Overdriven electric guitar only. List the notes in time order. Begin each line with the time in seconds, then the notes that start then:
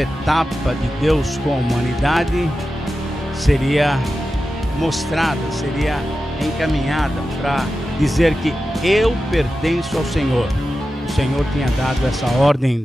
Already playing: C#3
0.22 C#4
0.51 G#3
0.81 C#4
1.11 F4
1.40 G#4
1.70 F4
1.98 G#3
2.28 D#2
2.58 G3
2.86 D#3
3.16 G3
3.45 A#3
3.75 D#4
4.05 A#3
4.34 D#3
4.63 D#2
4.92 G3
5.22 D#3
5.51 G3
5.81 A#3
6.12 D#4
6.41 A#3
6.69 D#3
6.99 F2
7.28 A3
7.58 F3
7.86 A3
8.16 C4
8.45 F4
8.75 C4
9.05 F3
9.33 C#3
9.64 C#4
9.92 G#3
10.22 C#4
10.51 D3
10.80 A4
11.08 F#4
11.39 A3
11.67 G2 D3 G3 A#3 D4 G4
11.98 G3 A#3 D4 G4
12.12 G3 A#3 D4 G4
12.26 G2 D3 G3 A#3 D4 G4
12.41 G3 A#3 D4 G4